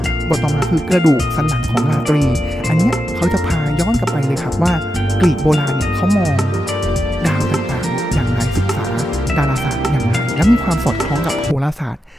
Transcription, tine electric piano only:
X:1
M:4/4
L:1/16
Q:1/4=104
K:Bb
V:1 name="Tine electric piano"
[B,CDA]3 [B,CDFA]4 [B,CDFA]3 z2 [B,CDFA] [B,CDFB] [B,CDFA]2 | [B,CDFA]3 [B,CDFA]4 [B,CDFA]3 z2 [B,CDFA] [B,CDFB] [B,CDFA]2 | [G,B,DFA]3 [G,B,DFA]4 [G,B,DFA]3 z2 [G,B,DFA] [G,B,DFB] [G,B,DFA]2 | [G,B,DFA]3 [G,B,DFA]4 [G,B,DFA]3 z2 [G,B,DFA] [G,B,DFB] [G,B,DFA]2 |
[G,CD=EB]3 [G,CDEB]4 [G,CDEB]3 z2 [G,CDEB] [G,CDEc] [G,CDEB]2 |]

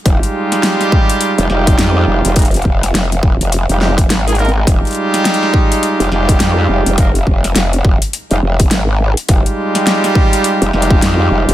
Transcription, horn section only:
X:1
M:4/4
L:1/16
Q:"Swing 16ths" 1/4=104
K:Fm
V:1 name="Horn section"
[G,A,EFG]8- [G,A,EFG]2 [G,A,EFG]6 | [A,B,EFB] z8 [G,A,EFG] [G,A,EFG] z2 [A,EFA] [A,B,EFB] z | [G,A,EFG]8- [G,A,EFG]2 [G,A,EFG]6 | [A,B,EFB] z8 [G,A,EFG] z6 |
[G,A,EFG]8- [G,A,EFG]2 [G,A,EFG]6 |]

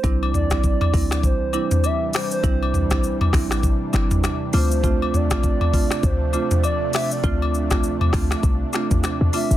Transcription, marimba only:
X:1
M:4/4
L:1/16
Q:"Swing 16ths" 1/4=100
K:C
V:1 name="Marimba"
[G,CDE] z2 [G,CDE]3 [G,CDE]2 z2 [G,CDE] z4 z | [G,CDE] z2 [G,CDE]3 [G,CDE]2 z2 [G,CDE] z3 [A,CDF]2 | [A,CDF] z2 [A,CDF]3 [A,CDF]2 z2 [A,CDF] z4 z | [A,CDF] z2 [A,CDF]3 [A,CDF]2 z2 [A,CDF] z3 [A,CDF]2 |]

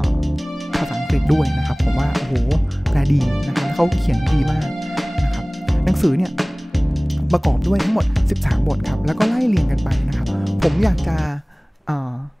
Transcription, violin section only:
X:1
M:4/4
L:1/16
Q:"Swing 16ths" 1/4=85
K:Dm
V:1 name="Violin section"
z2 d2 f3 g3 f2 z4 | z2 d2 f3 g3 f6 | z16 | z16 |]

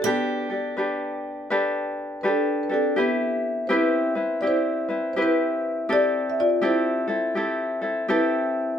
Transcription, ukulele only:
X:1
M:4/4
L:1/8
Q:"Swing" 1/4=82
K:G
V:1 name="Ukulele"
[DGAB] [DGA] [DGAB]2 [DGAB]2 [DGAB] [DGA] | [K:C] [EGB]2 [CEGB] [CEB] [CEG] [CEB] [CEGB]2 | [CGA]2 [CEGA] [CEA] [CEGA] [CEA] [CEGA]2 |]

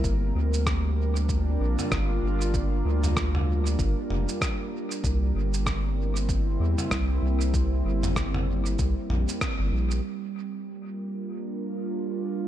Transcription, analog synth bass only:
X:1
M:4/4
L:1/16
Q:"Swing 16ths" 1/4=96
K:Gdor
V:1 name="Analog synth bass" clef=bass
G,,,2 D,,8 B,,, z G,,,2 G,,,2- | G,,,2 D,,6 G,,, z F,,, z4 z | C,,2 G,,,8 E,, z C,,2 C,,2- | C,,2 G,,,6 C,, z B,,, z2 G,,, B,,,2 |
z16 |]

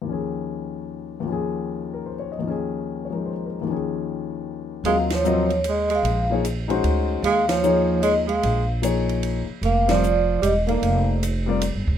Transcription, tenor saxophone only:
X:1
M:3/4
L:1/8
Q:"Swing" 1/4=150
K:Fphr
V:1 name="Tenor saxophone" clef=bass
z6 | z6 | z6 | z6 |
A, F,3 A, A,- | A, z4 z | A, F,3 A, A,- | A, z4 z |
B, F,3 =G, B,- | B, z4 z |]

